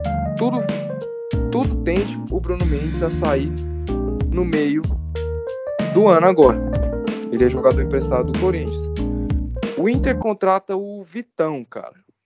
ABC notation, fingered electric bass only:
X:1
M:4/4
L:1/16
Q:"Swing 16ths" 1/4=94
K:Bb
V:1 name="Fingered electric bass" clef=bass
E,,2 z6 B,,2 B,,,2 B,,2 B,,,2 | C,,3 E,,4- E,, B,,,2 B,,,2 z2 E,,2- | E,,2 z6 B,,,4 z2 D,, z | C,,3 E,,4- E,, B,,,2 B,,,2 z2 E,,2 |]